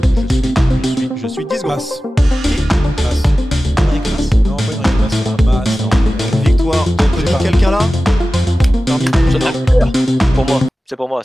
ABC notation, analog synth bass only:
X:1
M:4/4
L:1/16
Q:1/4=112
K:Dm
V:1 name="Analog synth bass" clef=bass
C,, z C, C, C,,2 C, C, z8 | D,, z D,,, D,,, D,,2 D,,, D,,, D,, z D,,, D,,, D,, z D,,, D,,, | A,,, z A,, A,, A,,,2 A,, A,, A,,,2 A,, A,, A,,,2 A,, A,, | F,,, z F,, F,, F,,,2 F,, F,, F,,, z F,, F,, F,,, z F,, F,, |
C,, z C, C, C,,2 C, C, C,,2 C, C, C,,2 C, C, |]